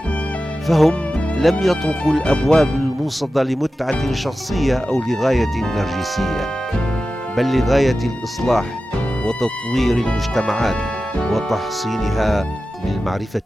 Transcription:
<<
  \new Staff \with { instrumentName = "Violin" } { \time 4/4 \key g \major \tempo 4 = 108 g''8 e''8 d''4 e''8 fis''16 g''8. a''8 | g''8 g''8 r2 g''8 r8 | \key d \phrygian bes''2 fis''2 | f''2 bes''2 |
b''2 aes''2 | fis''4 a''2~ a''8 r8 | }
  \new Staff \with { instrumentName = "Bandoneon" } { \time 4/4 \key g \major << { r1 | r1 | \key d \phrygian r4 a''8 bes''8 a''8 g''4. | c''4 r2. |
r4 c'''8 d'''16. cis'''32 b''8 a''4. | d''4 r2. | } \\ { r1 | r1 | r2 <c'' ees''>8 <c'' ees''>4. | <f' a'>2 r2 |
r2 e''8 <cis'' e''>4. | <fis' a'>2 r2 | } >> }
  \new Staff \with { instrumentName = "String section" } { \time 4/4 \key g \major <g a d'>2 <fis d' e'>2 | <g b d'>8 <g b d'>8 r2 <g b d'>8 r8 | \key d \phrygian <g bes d'>8 r4 <g bes d'>8 <g c' ees'>8 r8 <g c' ees'>8 r8 | <a c' f'>8 r4 <a c' f'>8 <bes d' f'>8 r8 <bes d' f'>8 r8 |
<b d' g'>8 r4 <b d' g'>8 <a cis' e'>8 r8 <a cis' e'>8 r8 | <a d' fis'>8 r4 <a d' fis'>8 <a d' fis'>8 r8 <a d' fis'>8 r8 | }
  \new Staff \with { instrumentName = "Grand piano" } { \clef bass \time 4/4 \key g \major <d, d g a g'>2 <d, d fis a e'>2 | <b, d g>8 <b, d g>8 r2 <b, d g>8 r8 | \key d \phrygian <g,, g, d g bes g'>8 r4 <d, d g bes g'>8 <g,, g, ees g c' g'>8 r8 <g,, g, ees g c' g'>8 r8 | <a,, a, c f a f'>8 r4 <a,, a, c f a f'>8 <bes,, bes, d f bes f'>8 r8 <f,, f, d f bes f'>8 r8 |
<b,, b, d g b g'>8 r4 <b,, b, d g b g'>8 <a,, a, cis e a e'>8 r8 <e,, e, cis e a e'>8 r8 | <d, d fis a fis'>8 r4 <a,, a, d fis a fis'>8 <d, d fis a fis'>8 r8 <a,, a, d fis a fis'>8 r8 | }
  \new Staff \with { instrumentName = "Upright bass" } { \clef bass \time 4/4 \key g \major d,2 d,2 | g,,8 g,,8 r2 g,,8 r8 | \key d \phrygian g,,8 r4 d,8 g,,8 r8 g,,8 r8 | a,,8 r4 a,,8 bes,,8 r8 f,,8 r8 |
b,,8 r4 b,,8 a,,8 r8 e,,8 r8 | d,8 r4 a,,8 d,8 r8 a,,8 r8 | }
>>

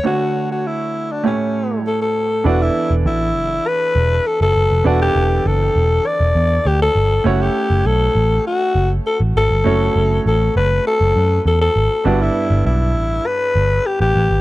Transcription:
<<
  \new Staff \with { instrumentName = "Alto saxophone" } { \time 4/4 \key e \dorian \tempo 4 = 100 fis'8. fis'16 e'8. d'16 cis'4 a'16 a'8. | fis'16 e'8. e'4 b'4 a'16 a'8. | fis'16 g'8. a'4 d''4 g'16 a'8. | fis'16 g'8. a'4 fis'4 a'16 r16 a'8~ |
a'4 a'8 b'8 a'4 a'16 a'8. | fis'16 e'8. e'4 b'4 g'16 g'8. | }
  \new Staff \with { instrumentName = "Grand piano" } { \time 4/4 \key e \dorian <a d' fis' cis''>2 <a e' g' cis''>2 | <b d' e' a' d''>1 | <b d' e' a' d''>1 | <a cis' e' cis'' fis''>1 |
<a cis' e' fis' cis''>1 | <b d' e' g' d''>1 | }
  \new Staff \with { instrumentName = "Grand piano" } { \clef bass \time 4/4 \key e \dorian d4. r8 a,4. r8 | e4. r2 r8 | e4. r2 r8 | r1 |
r1 | g,4. r2 r8 | }
  \new Staff \with { instrumentName = "Picked electric bass" } { \clef bass \time 4/4 \key e \dorian r1 | e,,8 r16 e,,16 a,,8 fis,,8 r8 e,,8 r16 fis,,16 fis,,16 eis,,16 | e,,8 e,,8 fis,,8 e,,8 r16 e,,16 e,8 d,8 g,,8 | fis,,8 r16 fis,,16 b,,8 a,,8 r8 fis,,8 r16 a,,16 gis,,16 g,,16 |
fis,,8 fis,,8 a,,8 fis,,8 r16 fis,,16 fis,8 e,8 gis,,16 r16 | g,,8 r16 g,,16 b,,8 a,,8 r8 g,,8 r16 a,,16 a,,16 gis,,16 | }
>>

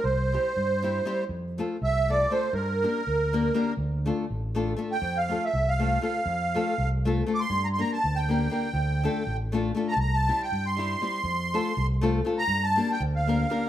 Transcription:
<<
  \new Staff \with { instrumentName = "Accordion" } { \time 5/8 \key f \major \tempo 4 = 121 c''2~ c''8 | r4 e''8 d''8 c''8 | bes'2~ bes'8 | r2 r16 g''16~ |
g''16 f''8 e''8 f''4~ f''16~ | f''4~ f''16 r8. r32 d'''32 c'''16~ | c'''16 bes''32 c'''32 bes''16 a''8 g''4~ g''16~ | g''4~ g''16 r4 bes''32 a''32 |
bes''16 a''8 g''8 c'''4~ c'''16~ | c'''4~ c'''16 r4 bes''16~ | bes''16 a''8 g''8 f''4~ f''16 | }
  \new Staff \with { instrumentName = "Nylon-string guitar" } { \time 5/8 \key f \major r8 <g c' e' g'>8 r8 <g c' e' g'>8 <g c' e' g'>8 | r8 <a c' f' a'>8 r8 <a c' f' a'>8 <a c' f' a'>8 | r8 <bes d' g' bes'>8 r8 <bes d' g' bes'>8 <bes d' g' bes'>8 | r8 <a d' f' a'>8 r8 <a d' f' a'>8 <a d' f' a'>8 |
r8 <a c' f' a'>8 r8 <a c' f' a'>8 <a c' f' a'>8 | r8 <a c' f' a'>8 r8 <a c' f' a'>8 <a c' f' a'>8 | r8 <bes d' g' bes'>8 r8 <bes d' g' bes'>8 <bes d' g' bes'>8 | r8 <a d' f' a'>8 r8 <a d' f' a'>8 <a d' f' a'>8 |
r8 <g c' e' g'>8 r8 <g c' e' g'>8 <g c' e' g'>8 | r8 <a c' f' a'>8 r8 <a c' f' a'>8 <a c' f' a'>8 | r8 <bes d' g' bes'>8 r8 <bes d' g' bes'>8 <bes d' g' bes'>8 | }
  \new Staff \with { instrumentName = "Fingered electric bass" } { \clef bass \time 5/8 \key f \major c,4 g,4. | f,4 c,4. | g,4 d,4. | d,4 a,,4. |
f,4 c,4. | f,4 c,4. | g,4 d,4. | d,4 a,,4. |
c,4 g,4. | f,4 c,4. | g,4 d,4. | }
>>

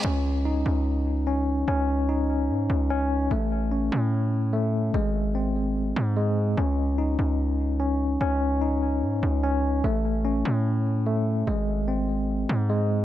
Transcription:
<<
  \new Staff \with { instrumentName = "Tine electric piano" } { \time 4/4 \key a \lydian \tempo 4 = 147 cis'4 dis'2 cis'4 | cis'4 dis'2 cis'4 | a4 cis'2 a4 | gis4 bis2 gis4 |
cis'4 dis'2 cis'4 | cis'4 dis'2 cis'4 | a4 cis'2 a4 | gis4 bis2 gis4 | }
  \new Staff \with { instrumentName = "808-style bass" } { \clef bass \time 4/4 \key a \lydian cis,4. cis,2~ cis,8 | cis,2 gis,8 cis,4. | a,,4. a,2~ a,8 | gis,,2~ gis,,8 gis,4. |
cis,4. cis,2~ cis,8 | cis,2 gis,8 cis,4. | a,,4. a,2~ a,8 | gis,,2~ gis,,8 gis,4. | }
>>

